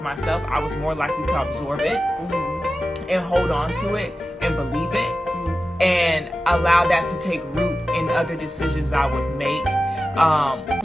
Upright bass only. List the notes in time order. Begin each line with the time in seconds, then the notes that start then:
0.20 G1
1.24 D2
2.30 D#2
3.35 A#1
4.41 A#1
5.46 F2
6.51 D#2
7.54 A#1
8.58 C2
9.64 G2
10.69 F2